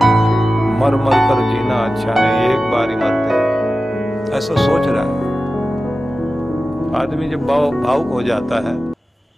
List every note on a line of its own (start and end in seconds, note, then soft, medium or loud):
0.01 2.12 A1 medium
0.01 2.13 A2 medium
0.01 1.07 F#5 medium
0.01 1.10 B5 loud
0.31 0.74 F#4 soft
0.58 1.01 E4 medium
0.86 1.28 C#4 medium
1.11 1.54 F#4 medium
1.11 2.14 F#5 medium
1.11 2.17 A5 loud
1.38 1.80 A3 soft
1.65 1.91 G#3 soft
1.92 2.34 A3 soft
2.16 2.61 E3 soft
2.16 2.97 C#5 medium
2.16 3.00 F#5 loud
2.45 2.90 F#4 medium
2.73 3.18 E4 medium
3.01 3.48 C#4 soft
3.01 3.28 C#5 medium
3.01 3.30 E5 medium
3.30 3.79 F#4 soft
3.30 4.53 B4 medium
3.30 4.57 D#5 medium
3.61 4.11 A3 soft
3.93 4.24 G#3 soft
4.26 4.58 A3 soft
4.56 7.06 F#1 soft
4.56 7.07 F#2 medium
4.56 8.30 G#4 medium
4.56 8.33 C#5 medium
4.90 5.41 B3 soft
5.21 5.72 F#4 soft
5.54 6.04 G#3 soft
5.85 6.35 B3 soft
6.17 6.67 E3 soft
6.49 6.80 D#3 soft
6.79 7.29 E3 soft
7.10 7.60 C#3 soft
7.41 7.91 B3 soft
7.72 8.21 F#4 soft
8.04 8.52 G#3 soft
8.34 8.82 B3 soft
8.63 8.94 E3 soft